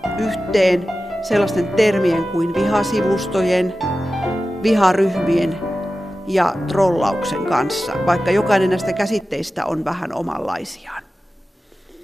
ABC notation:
X:1
M:3/4
L:1/16
Q:1/4=137
K:Gmix
V:1 name="Grand piano"
f2 e6 f2 e2 | d6 c2 B4 | c2 B2 c4 e4 | a3 g f4 d3 e |
d12- | d4- d c B A F G A B | c2 B2 c4 e4 |]
V:2 name="Grand piano" clef=bass
[B,,,,B,,,]4 [G,DG]8 | [B,,,,B,,,]4 [G,DG]8 | [A,,,,A,,,]4 [A,CE]8 | [F,,,F,,]4 [A,CF]8 |
[G,,,G,,]4 [G,B,D]8 | [D,,,D,,]4 [G,B,D]8 | [C,,,C,,]4 [G,CE]8 |]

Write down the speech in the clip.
yhteen sellaisten termien kuin vihasivustojen, viharyhmien ja trollauksen kanssa, vaikka jokainen näistä käsitteistä on vähän omanlaisiaan.